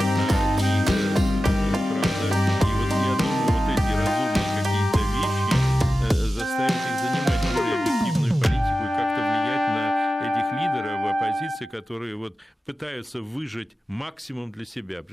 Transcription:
Already playing: G2 D#3 G3 C4 G4 A#5
0.00 G3 C4 D#4 G4, ride, tambourine
0.16 snare
0.28 G2 G3 C4 D#4 F4 G4 A5, kick, ride, tambourine
0.57 G3 C4 D#4 G4, ride, tambourine
0.62 G5
0.86 G2 D#3 G3 C4 D#4 G4, snare, clap, ride, tambourine
1.15 G3 C4 D#4 F4 G4, kick, ride, tambourine
1.44 G2 D#3 G3 C4 D#4 G4 D5, kick, ride
1.73 G3 C4 D#4 F4 G4, ride
2.02 G2 D#3 G3 C4 D#4 G4, snare, ride
2.30 G3 C4 D#4 G4 A#5, ride
2.47 snare
2.60 G2 G3 C4 D#4 F4 G4 C6, kick, ride
2.89 G3 C4 D#4 G4, ride
3.17 G2 D#3 G3 C4 D#4 G4 A5, snare, ride
3.47 G3 C4 D#4 F4 G4, kick, ride
3.77 G2 D#4 G4 G5, kick, ride
4.06 F4, ride
4.35 G2 G4, snare, ride
4.65 G4 A#5, ride
4.93 G2 F4 G4 C6, kick, ride
5.23 D#4, ride
5.51 C2 G4 A#5, snare, ride
5.80 F4, kick, ride
6.10 kick, ride
6.39 C4 G5, ride
6.69 snare, ride
6.98 ride
7.13 snare
7.25 C4 F5, kick, snare, ride
7.43 snare
7.54 F4 A#5, high tom, ride
7.72 high tom
7.86 mid tom, ride
8.01 mid tom
8.15 floor tom, ride
8.30 floor tom
8.43 D4 G5, kick, clap, floor tom

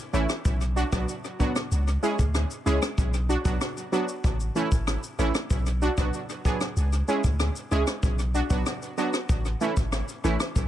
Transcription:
0.13 A1 E3 A3 C#4 E4, shaker
0.29 cross-stick, shaker
0.45 B1, kick, shaker
0.61 shaker
0.76 D4 F#4, shaker
0.92 B1 F#3 B3 D4 F#4, kick, cross-stick, shaker
1.08 shaker
1.24 shaker
1.39 F#3 B3 D4 F#4, kick, shaker
1.56 cross-stick, shaker
1.71 C#2, shaker
1.88 shaker
2.03 G#3 C#4 E4 G#4, shaker
2.19 D2, kick, shaker
2.35 cross-stick, shaker
2.51 shaker
2.66 C#2 G#3 C#4 E4 G#4, shaker
2.82 cross-stick, shaker
2.98 B1, kick, shaker
3.14 shaker
3.29 D4 F#4, shaker
3.45 B1 F#3 B3 D4 F#4, kick, shaker
3.61 cross-stick, shaker
3.77 shaker
3.92 F#3 B3 D4 F#4, shaker
4.08 shaker
4.24 A1, kick, shaker
4.40 shaker
4.55 E3 A3 C#4 E4, shaker
4.72 G#1, kick, shaker
4.87 cross-stick, shaker
5.03 shaker
5.19 A1 E3 A3 C#4 E4, shaker
5.35 cross-stick, shaker
5.50 B1, kick, shaker
5.66 shaker
5.82 D4 F#4, shaker
5.97 B1 F#3 B3 D4 F#4, kick, cross-stick, shaker
6.13 shaker
6.29 shaker
6.45 F#3 B3 D4 G#4, kick, shaker
6.61 cross-stick, shaker
6.77 C#2, shaker
6.93 shaker
7.08 G#3 C#4 E4 G#4, shaker
7.24 D2, kick, shaker
7.40 cross-stick, shaker
7.56 shaker
7.71 C#2 G#3 C#4 E4 G#4, shaker
7.87 cross-stick, shaker
8.03 B1, kick, shaker
8.19 shaker
8.34 D4 F#4, shaker
8.50 B1 F#3 B3 D4 F#4, kick, shaker
8.66 cross-stick, shaker
8.82 shaker
8.97 F#3 B3 D4 F#4, shaker
9.13 cross-stick, shaker
9.29 A1, kick, shaker
9.45 shaker
9.61 E3 A3 C#4 E4, shaker
9.77 G#1, kick, shaker
9.92 cross-stick, shaker
10.08 shaker
10.24 A1 E3 A3 C#4 E4, shaker
10.40 cross-stick, shaker
10.56 B1, kick, shaker

